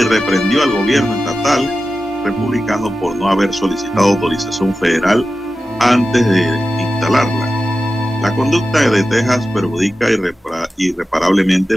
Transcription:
Already playing: cello A2, viola D4, violin F4 D5
0.25 viola D4, violin F4
0.94 cello A2, violin F5
1.64 viola D4, violin F4
2.37 cello A2
3.12 viola D4, violin F4
3.93 cello A2
4.81 viola D4, violin F4
5.65 cello A2, viola C4, violin E4 A5

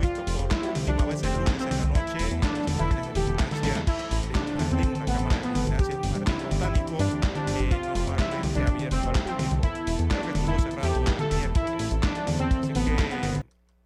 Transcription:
Already playing: string section C4
0.03 string section F3 A3 G4, analog polysynth F4, kick, closed hi-hat
0.15 closed hi-hat
0.27 analog synth bass F1, open hi-hat
0.39 analog synth bass F1, closed hi-hat
0.51 analog polysynth E4, kick, snare, clap, closed hi-hat
0.63 closed hi-hat
0.75 analog synth bass C2, open hi-hat, high tom
0.87 analog synth bass C2, analog polysynth D4, closed hi-hat
0.99 kick, closed hi-hat
1.11 closed hi-hat, high tom
1.23 analog synth bass F1, analog polysynth C4, open hi-hat
1.35 analog synth bass F1, closed hi-hat
1.47 kick, snare, clap, closed hi-hat
1.59 analog polysynth C4, closed hi-hat
1.71 analog synth bass C2, open hi-hat, high tom
1.83 analog synth bass C2, closed hi-hat
1.95 string section E3 A3 B3 A4, analog polysynth E4, kick, closed hi-hat
2.07 closed hi-hat
2.19 analog synth bass E1, open hi-hat
2.31 analog synth bass E2, closed hi-hat
2.43 analog polysynth D4, kick, snare, clap, closed hi-hat
2.55 closed hi-hat
2.67 analog synth bass E1, open hi-hat, high tom
2.79 analog synth bass E1, analog polysynth E4, closed hi-hat
2.91 kick, closed hi-hat
3.03 closed hi-hat
3.15 analog synth bass E1, analog polysynth G4, open hi-hat, high tom
3.27 analog synth bass E1, closed hi-hat
3.39 kick, snare, clap, closed hi-hat
3.51 analog polysynth A4, snare, closed hi-hat, high tom
3.63 analog synth bass A1, snare, open hi-hat
3.75 analog synth bass E2, snare, closed hi-hat
3.87 string section E3 A3 C4 A4, analog polysynth E4, kick, closed hi-hat, crash
3.99 closed hi-hat
4.11 analog synth bass A1, open hi-hat
4.23 analog synth bass A1, closed hi-hat
4.35 analog polysynth D4, kick, snare, clap, closed hi-hat
4.47 closed hi-hat
4.59 analog synth bass E2, open hi-hat, high tom
4.71 analog synth bass E2, analog polysynth C4, closed hi-hat
4.83 kick, closed hi-hat
4.95 closed hi-hat, high tom
5.07 analog synth bass A1, analog polysynth B3, open hi-hat
5.19 analog synth bass A1, closed hi-hat
5.31 kick, snare, clap, closed hi-hat
5.43 analog polysynth B3, closed hi-hat
5.55 analog synth bass G1, open hi-hat, high tom
5.67 analog synth bass G1, closed hi-hat
5.79 string section E3 C4 D4 G4, analog polysynth G4, kick, closed hi-hat
5.91 closed hi-hat
6.03 analog synth bass G1, open hi-hat
6.15 analog synth bass G2, closed hi-hat
6.27 analog polysynth E4, kick, snare, clap, closed hi-hat
6.39 closed hi-hat
6.51 analog synth bass G1, open hi-hat, high tom
6.63 analog synth bass G1, analog polysynth E4, closed hi-hat
6.75 kick, closed hi-hat
6.87 closed hi-hat
6.99 analog synth bass G2, analog polysynth D4, open hi-hat
7.11 analog synth bass D2, closed hi-hat
7.23 kick, snare, clap, closed hi-hat
7.35 analog polysynth D4, closed hi-hat, high tom
7.47 analog synth bass G1, open hi-hat
7.59 analog synth bass G1, closed hi-hat
7.71 string section F3 A3, analog polysynth F4, kick, closed hi-hat
7.83 closed hi-hat
7.95 analog synth bass F1, open hi-hat
8.07 analog synth bass F1, closed hi-hat
8.19 analog polysynth E4, kick, snare, clap, closed hi-hat
8.31 closed hi-hat
8.43 analog synth bass C2, open hi-hat, high tom
8.55 analog synth bass C2, analog polysynth D4, closed hi-hat
8.67 kick, closed hi-hat
8.79 closed hi-hat, high tom
8.91 analog synth bass F1, analog polysynth C4, open hi-hat
9.03 analog synth bass F1, closed hi-hat
9.15 kick, snare, clap, closed hi-hat
9.27 analog polysynth C4, closed hi-hat
9.39 analog synth bass C2, open hi-hat, high tom
9.51 analog synth bass C2, closed hi-hat
9.63 string section E3 B3 A4, analog polysynth E4, kick, closed hi-hat
9.75 closed hi-hat
9.87 analog synth bass E1, open hi-hat
9.99 analog synth bass E2, closed hi-hat
10.11 analog polysynth D4, kick, snare, clap, closed hi-hat
10.23 closed hi-hat
10.35 analog synth bass E1, open hi-hat, high tom
10.47 analog synth bass E1, analog polysynth E4, closed hi-hat
10.59 kick, closed hi-hat
10.71 closed hi-hat
10.83 analog synth bass E2, analog polysynth G4, open hi-hat
10.95 analog synth bass B1, closed hi-hat
11.07 kick, snare, clap, closed hi-hat
11.19 analog polysynth A4, closed hi-hat, high tom
11.31 analog synth bass E1, open hi-hat
11.43 analog synth bass E1, closed hi-hat
11.55 string section C4 A4, analog polysynth E4, kick, closed hi-hat
11.67 closed hi-hat
11.79 analog synth bass A1, open hi-hat
11.91 analog synth bass A1, closed hi-hat
12.03 analog polysynth D4, kick, snare, clap, closed hi-hat
12.15 closed hi-hat
12.27 analog synth bass E2, open hi-hat, high tom
12.39 analog synth bass E2, analog polysynth C4, closed hi-hat
12.51 kick, closed hi-hat
12.63 closed hi-hat, high tom
12.75 analog synth bass A1, analog polysynth B3, open hi-hat
12.87 analog synth bass A1, closed hi-hat
12.99 kick, snare, clap, closed hi-hat
13.11 analog polysynth B3, closed hi-hat
13.23 analog synth bass G1, open hi-hat, high tom
13.35 analog synth bass G1, closed hi-hat

